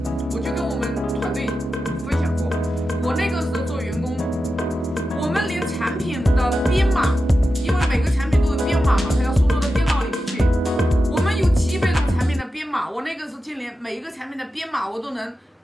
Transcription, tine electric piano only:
X:1
M:4/4
L:1/16
Q:1/4=116
K:C#m
V:1 name="Tine electric piano"
[G,B,CEG]2 z [G,B,CEB]3 z [G,B,CE=G^G]6 z3 | [G,B,DEB]2 z [G,B,DEG]3 z [G,B,DEAB]6 z3 | [G,B,DEc]2 z [G,B,DEF]3 z [F,G,B,DEc]6 z3 | [G,B,CEB]2 [G,B,CEB]6 z8 |
[G,B,CEG]2 [G,B,CEB]6 z8 | [G,B,DEB]2 [G,B,DEF]6 z8 |]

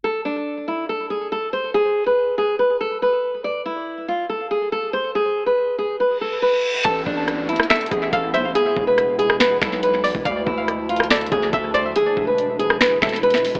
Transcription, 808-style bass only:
X:1
M:4/4
L:1/16
Q:1/4=141
K:Am
V:1 name="808-style bass" clef=bass
z16 | z16 | z16 | z16 |
A,,,2 A,,,4- A,,, z3 A,,,2 A,,,2 B,,, A,,, | z2 E,,,8 B,,,4- B,,, E,,, | D,,2 D,,8 D,,2 D,,4 | z2 E,,,8 E,,,4- E,,, E,,, |]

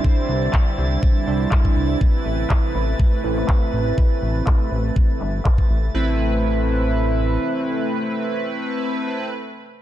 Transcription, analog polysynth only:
X:1
M:4/4
L:1/8
Q:1/4=122
K:Am
V:1 name="Analog polysynth"
[G,DEc]3 [G,DEc]2 [G,DEc]3 | [A,CEB]3 [A,CEB]2 [A,CEB]3 | [A,CEB]3 [A,CEB]2 z3 | [A,CEB]8- |
[A,CEB]8 |]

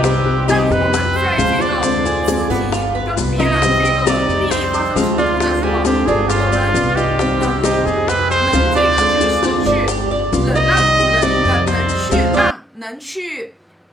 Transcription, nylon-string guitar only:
X:1
M:4/4
L:1/8
Q:1/4=134
K:Cm
V:1 name="Nylon-string guitar"
[C,E,G,CG] [G,CG] [C,E,G,CG] [G,CG] z2 [C,F,A,CF] [A,CF] | [D,A,CF] [A,CF] [D,A,CF] [A,CF] z2 [G,=B,F] [B,F] | [C,E,G,CG] [G,CG] [C,E,G,CG] [G,CG] z2 [C,F,A,CF] [A,CF] | [D,A,CF] [A,CF] [D,A,CF] [A,CF] z2 [G,=B,F] [B,F] |
[C,E,G,CG] [G,CG] [C,E,G,CG] [G,CG] z2 [C,F,A,CF] [A,CF] | [D,A,CF] [A,CF] [D,A,CF] [A,CF] z2 [G,=B,F] [B,F] | [C,E,G,CG] [G,CG] [C,E,G,CG] [G,CG] z2 [C,F,A,CF] [A,CF] |]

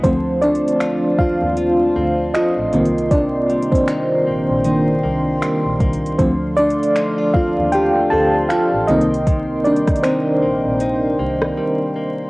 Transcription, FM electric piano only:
X:1
M:4/4
L:1/16
Q:"Swing 16ths" 1/4=78
K:Cdor
V:1 name="FM electric piano"
[Cc]2 [Dd]4 [Ff]6 [Fe]4 | [Dd]3 [Cc]4 z8 z | [Cc]2 [Dd]4 [Ff]2 [Gg]2 [Aa]2 [Ff]2 [Ee]2- | [Ee]2 [Dd]2 [Cc]6 z6 |]
V:2 name="FM electric piano"
[F,A,C]2 z12 [E,B,C]2- | [E,B,C]4 z4 [E,B,D]2 z6 | [F,A,C]6 z8 [E,B,C]2- | [E,B,C]4 z12 |]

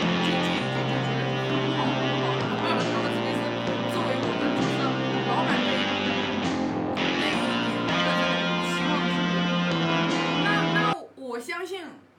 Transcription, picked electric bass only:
X:1
M:4/4
L:1/8
Q:"Swing" 1/4=66
K:F
V:1 name="Picked electric bass" clef=bass
F,,, C,,4 B,,,3- | B,,, B,,, C,,2 G,,,2 F,,, F,,, | B,,, F,,4 E,,3 |]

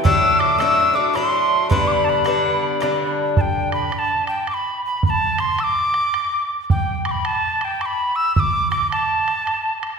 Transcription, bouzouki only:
X:1
M:3/4
L:1/8
Q:"Swing" 1/4=108
K:G
V:1 name="Bouzouki"
[A,,F,A,D]2 [A,,F,A,D] [F,A,D] [A,,F,A,D]2 | [G,,D,B,D]2 [G,,D,B,D]2 [G,,D,B,D]2 | z6 | z6 |
z6 | z6 |]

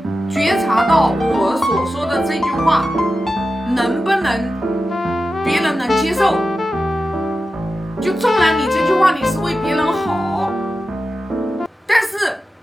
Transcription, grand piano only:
X:1
M:4/4
L:1/8
Q:"Swing" 1/4=144
K:F
V:1 name="Grand piano"
z e g f e g b _d' | c' e g c' d' _d' c' a- | a2 z6 | z8 |
z8 | z8 | z8 |]
V:2 name="Grand piano"
G,,2 [G,A,B,F] z [C,,E,]2 [B,C_DE] z | F,,2 [G,A,EF] z [C,,E,]2 [G,A,EF] z | C,,2 [G,A,EF] z C,,2 [G,A,EF] z | F,,2 [F,G,A,E] z C,,2 [F,G,A,E] z |
E,,2 [G,DE] z A,,,2 [G,A,B,^C] z | D,,2 [F,CDE] z [A,,,A,,]2 [F,CDE] z | G,,2 [G,B,F] z C,,2 [A,B,CDE] z |]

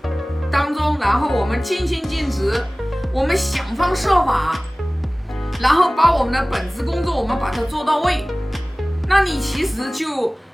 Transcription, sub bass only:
X:1
M:4/4
L:1/16
Q:1/4=120
K:Db
V:1 name="Sub bass" clef=bass
E,,2 E,,4 E,,2 D,,2 D,,4 C,,2 | D,,6 A,,,3 D,,4- D,, A,,,2- | A,,,6 E,,3 A,,,6- A,,, | G,,,6 D,,3 G,,,6- G,,, |
A,,,6 E,,3 A,,,6- A,,, |]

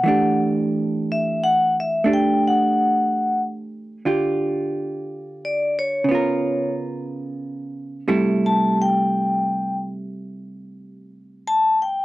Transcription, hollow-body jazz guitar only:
X:1
M:4/4
L:1/8
Q:"Swing" 1/4=60
K:Em
V:1 name="Hollow-body jazz guitar"
[E,A,DG]4 [A,DG]4 | [D,=FG]4 [^C,B,^E^A]4 | [C,G,A,E]8 |]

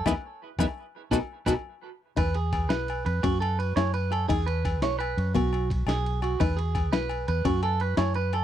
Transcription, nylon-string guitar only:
X:1
M:12/8
L:1/8
Q:3/8=114
K:E
V:1 name="Nylon-string guitar"
[B,DE] z2 [B,DE] z2 [B,DF] z [B,DF] z3 | D2 z E2 z C2 z E2 z | D2 z E2 z B,2 z D2 z | D2 z E2 z C2 z E2 z |]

